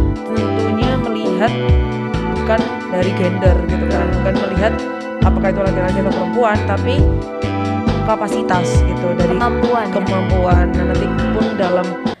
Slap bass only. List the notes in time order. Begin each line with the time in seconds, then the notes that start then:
Already playing: G1
0.37 G2
0.81 G1
1.48 B2
2.13 A1
2.36 D2
3.02 A2
3.68 D2
4.12 C2
4.56 D2
5.22 A1
5.66 F#1
5.89 C2
6.55 F#2
6.99 G1
7.43 G2
7.88 G1
8.54 B2
9.20 A1
9.42 D2
10.08 A2
10.74 D2
10.95 A1
11.18 A1